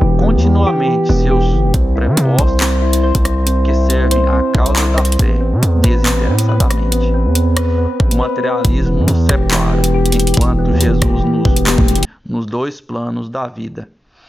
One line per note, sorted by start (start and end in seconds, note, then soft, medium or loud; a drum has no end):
0.00 0.36 E1 loud
0.00 0.44 E3 medium
0.00 0.21 B3 medium
0.00 0.65 G4 medium
0.22 1.08 B3 medium
0.34 0.65 E2 loud
0.45 0.86 E3 medium
0.67 1.30 G4 loud
0.88 1.74 E3 medium
1.09 1.54 E1 loud
1.09 1.74 B3 medium
1.31 1.74 G4 medium
1.52 1.65 G1 loud
1.64 1.73 E1 loud
1.74 2.08 C2 loud
1.74 2.16 C4 medium
1.74 kick loud
1.74 closed hi-hat medium
1.96 2.81 E4 medium
2.07 2.17 E3 loud
2.17 2.38 C3 loud
2.17 2.59 C4 medium
2.17 closed hi-hat medium
2.39 3.12 C2 loud
2.39 3.02 C5 medium
2.39 kick medium
2.39 closed hi-hat medium
2.60 3.45 C4 medium
2.60 clap loud
2.82 3.67 E4 medium
2.93 closed hi-hat medium
3.03 4.10 C5 medium
3.15 4.40 C2 loud
3.15 kick medium
3.15 closed hi-hat medium
3.25 cross-stick medium
3.25 closed hi-hat medium
3.46 3.89 C4 medium
3.46 closed hi-hat medium
3.68 4.53 E4 medium
3.90 4.32 C4 medium
3.90 closed hi-hat medium
4.11 4.75 C5 loud
4.11 closed hi-hat medium
4.33 5.19 C4 medium
4.54 5.17 C2 loud
4.54 5.19 E4 medium
4.54 kick medium
4.66 closed hi-hat medium
4.76 5.19 C5 medium
4.76 clap loud
4.98 cross-stick medium
4.98 closed hi-hat soft
5.05 closed hi-hat medium
5.12 closed hi-hat medium
5.19 5.54 A1 loud
5.19 5.61 B3 medium
5.19 kick loud
5.19 closed hi-hat medium
5.41 6.26 C4 medium
5.52 5.62 C3 loud
5.62 5.83 E2 loud
5.62 6.04 B3 medium
5.62 closed hi-hat medium
5.84 6.29 A1 loud
5.84 6.48 B4 loud
5.84 kick medium
5.84 closed hi-hat medium
6.06 6.91 B3 medium
6.06 clap loud
6.27 6.59 A2 loud
6.27 7.13 C4 medium
6.39 closed hi-hat medium
6.49 7.55 B4 loud
6.60 7.27 A1 loud
6.60 kick medium
6.60 closed hi-hat medium
6.70 cross-stick medium
6.70 closed hi-hat medium
6.92 7.34 B3 medium
6.92 closed hi-hat medium
7.14 7.98 C4 medium
7.25 7.87 E2 loud
7.35 7.77 B3 medium
7.35 closed hi-hat medium
7.56 8.20 B4 loud
7.56 cross-stick medium
7.56 closed hi-hat medium
7.78 8.64 B3 medium
8.00 8.21 A1 loud
8.00 8.64 C4 medium
8.00 kick medium
8.11 closed hi-hat medium
8.22 8.65 B4 medium
8.65 8.99 E1 loud
8.65 9.06 E3 medium
8.65 kick loud
8.65 closed hi-hat medium
8.86 9.71 B3 medium
8.98 9.07 G2 loud
9.07 9.28 E2 loud
9.07 9.50 E3 medium
9.07 closed hi-hat medium
9.29 10.33 E1 loud
9.29 9.93 G4 loud
9.29 kick loud
9.29 cross-stick medium
9.29 closed hi-hat medium
9.51 10.36 E3 medium
9.51 clap loud
9.72 10.57 B3 medium
9.84 closed hi-hat medium
9.94 11.01 G4 medium
10.06 closed hi-hat soft
10.12 closed hi-hat medium
10.20 closed hi-hat medium
10.27 closed hi-hat medium
10.34 10.72 E1 loud
10.34 10.79 E3 medium
10.34 kick loud
10.34 closed hi-hat medium
10.41 closed hi-hat medium
10.59 11.44 B3 medium
10.70 10.88 E2 loud
10.81 11.22 E3 medium
10.81 closed hi-hat medium
10.86 11.01 E1 loud
11.02 11.23 E1 loud
11.02 11.66 G4 loud
11.02 kick medium
11.02 cross-stick medium
11.02 closed hi-hat medium
11.23 12.05 E3 medium
11.45 11.77 E1 loud
11.45 12.05 B3 medium
11.45 kick medium
11.56 closed hi-hat medium
11.67 12.05 G4 loud
11.67 clap loud
11.78 12.01 E1 loud
11.78 kick loud
11.88 closed hi-hat medium
11.95 closed hi-hat medium
12.00 12.05 G1 loud